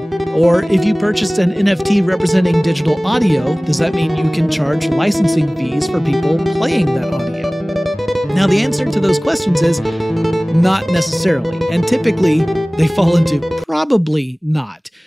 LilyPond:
\new Staff \with { instrumentName = "Nylon-string guitar" } { \time 6/8 \key e \minor \tempo 4. = 62 << { r32 g'32 g'32 g'32 r32 e'32 e'32 e'32 r32 fis'32 fis'32 fis'32 r32 fis'32 fis'32 fis'32 r32 fis'32 fis'32 fis'32 r32 g'32 g'32 g'32 | r32 a'32 a'32 a'32 r32 a'32 a'32 a'32 r32 a'32 a'32 a'32 r32 a'32 a'32 a'32 r32 fis'32 fis'32 fis'32 r32 g'32 g'32 g'32 | r32 fis'32 fis'32 fis'32 r32 dis'32 dis'32 dis'32 r32 e'32 e'32 e'32 r32 e'32 e'32 e'32 r32 e'32 e'32 e'32 r32 fis'32 fis'32 fis'32 | r32 g'32 g'32 g'32 r32 g'32 g'32 g'32 r32 g'32 g'32 g'32 r32 d''32 d''32 d''32 r32 d''32 d''32 d''32 r32 d''32 d''32 d''32 |
\key a \minor r32 b'32 b'32 b'32 r32 gis'32 gis'32 gis'32 r32 a'32 a'32 a'32 r32 a'32 a'32 a'32 r32 a'32 a'32 a'32 r32 b'32 b'32 b'32 | r32 a'32 a'32 a'32 r32 a'32 a'32 a'32 r32 b'32 b'32 b'32 r32 c''32 c''32 c''32 r32 b'32 b'32 b'32 r32 b'32 b'32 b'32 | r32 a'32 a'32 a'32 r32 a'32 a'32 a'32 r32 g'32 g'32 g'32 r32 gis'32 gis'32 gis'32 r32 c''32 c''32 c''32 r32 b'32 b'32 r32 | } \\ { e8 b8 e'8 b4 b8 | e8 fis8 c'8 fis8 c'8 fis8 | dis8 a8 b8 a8 b8 a8 | e8 g8 b8 g8 b8 g8 |
gis,8 d8 d'8 e'8 d'8 d8 | a,8 e4 gis,8 e8 e8 | a,8 e8 e8 e,8 e8 e8 | } >> }